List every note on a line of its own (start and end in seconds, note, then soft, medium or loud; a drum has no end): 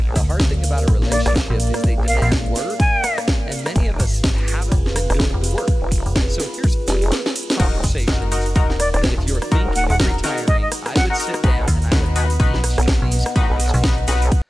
0.00 0.14 A#1 loud
0.00 3.72 A#3 medium
0.00 3.72 A#4 medium
0.00 3.72 D5 medium
0.00 3.72 F5 medium
0.16 0.38 D2 loud
0.16 kick medium
0.16 open hi-hat loud
0.16 ride medium
0.16 shaker medium
0.30 closed hi-hat medium
0.30 shaker medium
0.40 0.86 D2 loud
0.40 kick loud
0.40 snare loud
0.40 closed hi-hat medium
0.40 ride medium
0.40 shaker soft
0.54 closed hi-hat soft
0.64 open hi-hat medium
0.64 ride medium
0.64 shaker loud
0.78 closed hi-hat medium
0.78 shaker medium
0.88 1.24 A#1 loud
0.88 kick loud
0.88 closed hi-hat medium
0.88 ride medium
0.88 shaker soft
1.02 snare soft
1.12 1.21 D5 medium
1.12 cross-stick medium
1.12 open hi-hat loud
1.12 ride medium
1.12 shaker medium
1.26 1.48 A#1 loud
1.26 1.32 D5 medium
1.26 cross-stick medium
1.26 closed hi-hat soft
1.26 shaker medium
1.36 kick loud
1.36 snare loud
1.36 closed hi-hat soft
1.36 ride medium
1.50 1.72 A#1 loud
1.60 open hi-hat medium
1.60 ride medium
1.60 shaker medium
1.67 closed hi-hat medium
1.74 cross-stick medium
1.74 closed hi-hat medium
1.74 shaker soft
1.84 kick loud
1.84 closed hi-hat medium
1.84 ride medium
1.84 shaker soft
1.98 2.20 A#1 loud
2.08 2.17 F5 medium
2.08 open hi-hat loud
2.08 ride medium
2.08 shaker medium
2.22 2.54 A#1 loud
2.22 2.28 F5 medium
2.22 closed hi-hat medium
2.22 shaker medium
2.32 kick loud
2.32 snare loud
2.32 closed hi-hat medium
2.32 ride medium
2.46 closed hi-hat soft
2.55 snare soft
2.55 open hi-hat medium
2.55 ride medium
2.55 shaker medium
2.70 closed hi-hat medium
2.70 shaker medium
2.80 3.18 G#5 loud
2.80 kick loud
2.80 closed hi-hat medium
2.80 ride medium
2.80 shaker soft
3.04 cross-stick medium
3.04 open hi-hat loud
3.04 ride medium
3.04 shaker medium
3.18 cross-stick medium
3.18 closed hi-hat medium
3.18 shaker medium
3.28 kick loud
3.28 snare loud
3.28 closed hi-hat medium
3.28 ride medium
3.28 shaker soft
3.52 open hi-hat medium
3.52 ride medium
3.52 shaker medium
3.59 closed hi-hat medium
3.66 cross-stick medium
3.66 closed hi-hat medium
3.66 shaker medium
3.75 3.98 F1 loud
3.75 7.56 F4 medium
3.75 7.56 G#4 medium
3.75 7.56 B4 medium
3.75 kick loud
3.75 closed hi-hat medium
3.75 ride medium
3.75 shaker soft
3.99 4.22 G#1 loud
3.99 kick medium
3.99 open hi-hat loud
3.99 ride medium
3.99 shaker medium
4.14 closed hi-hat medium
4.14 shaker medium
4.24 4.70 G#1 medium
4.24 kick loud
4.24 snare loud
4.24 closed hi-hat medium
4.24 ride medium
4.24 shaker soft
4.38 closed hi-hat soft
4.48 open hi-hat medium
4.48 ride medium
4.48 shaker medium
4.62 closed hi-hat medium
4.62 shaker medium
4.72 5.08 F1 loud
4.72 kick loud
4.72 closed hi-hat medium
4.72 ride medium
4.72 shaker soft
4.86 snare soft
4.96 cross-stick medium
4.96 open hi-hat loud
4.96 ride medium
4.96 shaker medium
5.10 5.32 F1 loud
5.10 cross-stick medium
5.10 closed hi-hat medium
5.10 shaker soft
5.20 kick loud
5.20 snare loud
5.20 closed hi-hat medium
5.20 ride medium
5.20 shaker soft
5.34 5.56 F1 loud
5.44 open hi-hat medium
5.44 ride medium
5.44 shaker medium
5.51 closed hi-hat medium
5.58 cross-stick medium
5.58 closed hi-hat medium
5.58 shaker soft
5.68 kick loud
5.68 closed hi-hat medium
5.68 ride medium
5.68 shaker soft
5.82 6.04 F1 medium
5.92 kick medium
5.92 open hi-hat loud
5.92 ride medium
5.92 shaker medium
6.06 6.38 F1 loud
6.06 closed hi-hat medium
6.06 shaker medium
6.16 kick loud
6.16 snare loud
6.16 closed hi-hat medium
6.16 ride medium
6.16 shaker soft
6.30 closed hi-hat soft
6.40 snare soft
6.40 open hi-hat medium
6.40 ride medium
6.40 shaker medium
6.54 closed hi-hat medium
6.54 shaker medium
6.63 kick loud
6.63 closed hi-hat medium
6.63 ride medium
6.63 shaker soft
6.87 7.12 F1 loud
6.87 snare medium
6.87 open hi-hat loud
6.87 ride medium
6.87 shaker medium
7.01 closed hi-hat medium
7.01 shaker medium
7.12 snare medium
7.12 closed hi-hat medium
7.12 ride medium
7.12 shaker soft
7.26 snare medium
7.36 open hi-hat medium
7.36 ride medium
7.36 shaker medium
7.43 closed hi-hat medium
7.50 snare medium
7.50 closed hi-hat medium
7.50 shaker medium
7.60 7.82 D#1 loud
7.60 11.40 D#4 medium
7.60 7.75 D#4 medium
7.60 11.40 F#4 medium
7.60 7.75 F#4 medium
7.60 9.50 A#4 medium
7.60 7.75 A#4 loud
7.60 kick loud
7.60 closed hi-hat medium
7.60 crash medium
7.60 ride medium
7.60 shaker soft
7.83 8.06 F#1 loud
7.83 kick medium
7.83 open hi-hat loud
7.83 ride medium
7.83 shaker medium
7.98 closed hi-hat medium
7.98 shaker medium
8.08 8.54 F#1 loud
8.08 8.29 D#4 medium
8.08 8.29 F#4 medium
8.08 8.29 A#4 medium
8.08 kick loud
8.08 snare loud
8.08 closed hi-hat medium
8.08 ride medium
8.22 closed hi-hat soft
8.32 8.47 D#4 medium
8.32 8.47 F#4 medium
8.32 8.47 A#4 medium
8.32 open hi-hat medium
8.32 ride medium
8.32 shaker medium
8.46 closed hi-hat medium
8.46 shaker medium
8.55 8.92 D#1 loud
8.55 8.71 D#4 loud
8.55 8.71 F#4 medium
8.55 8.71 A#4 loud
8.55 kick loud
8.55 closed hi-hat medium
8.55 ride medium
8.55 shaker soft
8.70 snare soft
8.80 8.89 D5 medium
8.80 cross-stick medium
8.80 open hi-hat loud
8.80 ride medium
8.80 shaker medium
8.94 9.16 D#1 loud
8.94 9.00 D5 medium
8.94 cross-stick medium
8.94 closed hi-hat medium
8.94 shaker medium
9.04 kick loud
9.04 snare loud
9.04 closed hi-hat medium
9.04 ride medium
9.18 9.40 D#1 loud
9.28 open hi-hat loud
9.28 ride medium
9.28 shaker medium
9.35 closed hi-hat medium
9.42 cross-stick medium
9.42 closed hi-hat medium
9.42 shaker medium
9.51 9.73 D#4 loud
9.51 9.73 F#4 medium
9.51 11.42 G#4 medium
9.51 9.73 A#4 loud
9.51 kick loud
9.51 closed hi-hat medium
9.51 ride medium
9.51 shaker soft
9.66 9.88 D#1 loud
9.75 9.85 F#5 medium
9.75 open hi-hat loud
9.75 ride medium
9.75 shaker medium
9.90 10.22 D#1 loud
9.90 9.96 F#5 medium
9.90 closed hi-hat medium
9.90 shaker medium
9.99 10.15 D#4 medium
9.99 10.15 F#4 medium
9.99 10.15 A#4 medium
9.99 kick loud
9.99 snare loud
9.99 closed hi-hat medium
9.99 ride medium
9.99 shaker soft
10.14 closed hi-hat soft
10.23 10.39 D#4 medium
10.23 10.39 F#4 medium
10.23 10.39 A#4 loud
10.23 snare soft
10.23 open hi-hat loud
10.23 ride medium
10.23 shaker medium
10.37 closed hi-hat medium
10.37 shaker medium
10.47 10.57 D#5 medium
10.47 kick loud
10.47 closed hi-hat medium
10.47 ride medium
10.47 shaker soft
10.62 10.68 D#5 medium
10.72 cross-stick medium
10.72 open hi-hat loud
10.72 ride medium
10.72 shaker loud
10.86 cross-stick medium
10.86 closed hi-hat medium
10.86 shaker medium
10.96 11.05 F#5 medium
10.96 kick loud
10.96 snare loud
10.96 closed hi-hat medium
10.96 ride medium
10.96 shaker soft
11.10 11.18 D#4 medium
11.10 11.18 F#4 medium
11.10 11.18 A#4 medium
11.10 11.16 F#5 medium
11.20 11.41 D#4 medium
11.20 11.41 F#4 medium
11.20 11.41 A#4 medium
11.20 open hi-hat loud
11.20 ride medium
11.20 shaker medium
11.27 closed hi-hat medium
11.34 cross-stick medium
11.34 closed hi-hat medium
11.34 shaker medium
11.43 11.66 B1 loud
11.43 14.42 B3 medium
11.43 11.59 D#4 medium
11.43 11.59 F#4 medium
11.43 14.42 B4 medium
11.43 11.59 B4 loud
11.43 14.42 D#5 medium
11.43 14.42 F#5 medium
11.43 kick loud
11.43 closed hi-hat medium
11.43 ride medium
11.43 shaker soft
11.68 11.90 D#2 loud
11.68 kick medium
11.68 open hi-hat loud
11.68 ride medium
11.68 shaker loud
11.82 closed hi-hat medium
11.82 shaker medium
11.92 12.38 D#2 loud
11.92 12.13 D#4 medium
11.92 12.13 F#4 medium
11.92 12.13 B4 medium
11.92 kick loud
11.92 snare loud
11.92 closed hi-hat medium
11.92 ride medium
11.92 shaker soft
12.06 closed hi-hat soft
12.16 12.31 D#4 medium
12.16 12.31 F#4 medium
12.16 12.31 B4 medium
12.16 open hi-hat loud
12.16 ride medium
12.16 shaker loud
12.30 closed hi-hat medium
12.30 shaker medium
12.40 12.76 B1 loud
12.40 12.55 D#4 loud
12.40 12.55 F#4 medium
12.40 12.55 B4 loud
12.40 kick loud
12.40 closed hi-hat medium
12.40 ride medium
12.54 snare soft
12.64 cross-stick medium
12.64 open hi-hat loud
12.64 ride medium
12.64 shaker loud
12.78 13.00 B1 loud
12.78 cross-stick medium
12.78 closed hi-hat medium
12.78 shaker medium
12.88 kick loud
12.88 snare loud
12.88 closed hi-hat medium
12.88 ride medium
13.02 13.24 B1 loud
13.12 open hi-hat loud
13.12 ride medium
13.12 shaker medium
13.19 closed hi-hat medium
13.25 cross-stick medium
13.25 closed hi-hat medium
13.25 shaker medium
13.36 13.58 D#4 loud
13.36 13.58 F#4 medium
13.36 13.58 B4 loud
13.36 kick loud
13.36 closed hi-hat medium
13.36 ride medium
13.36 shaker soft
13.50 13.72 B1 loud
13.60 open hi-hat loud
13.60 ride medium
13.60 shaker loud
13.74 14.06 B1 loud
13.74 closed hi-hat medium
13.74 shaker medium
13.84 13.99 D#4 medium
13.84 13.99 F#4 medium
13.84 13.99 B4 medium
13.84 kick loud
13.84 snare loud
13.84 closed hi-hat medium
13.84 ride medium
13.98 closed hi-hat soft
14.07 14.30 B1 loud
14.07 14.23 D#4 medium
14.07 14.23 F#4 medium
14.07 14.23 B4 loud
14.07 snare soft
14.07 open hi-hat loud
14.07 ride medium
14.07 shaker loud
14.22 closed hi-hat medium
14.22 shaker medium
14.32 kick loud
14.32 closed hi-hat medium
14.32 ride medium
14.32 shaker soft